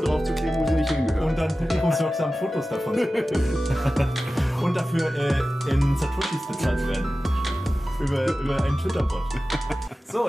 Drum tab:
CC |----------------|----------------|x---------------|----------------|
HH |x--x--x-x-x---x-|----------------|x--x--x-x-x---x-|x--x--x-x-x--xxx|
CP |--------x-------|----------------|--------x-------|------------x---|
SD |----------------|o---------------|----------------|----------------|
BD |o-----o---o-----|o---------------|o-----o---o-----|---o---o--------|

CC |----------------|----------------|
HH |x--x--x-x-x---x-|x--x--x-x-x--xxx|
CP |--------x-------|------------x---|
SD |----------------|------r-------r-|
BD |o-----o---o-----|---o---o--------|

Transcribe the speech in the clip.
drauf zu kleben, wo sie nicht hingehören. Und dann publikumswirksam Fotos davon zu machen. Und dafür äh, in Satoshis bezahlt werden. Über, über einen Twitter-Bot. So,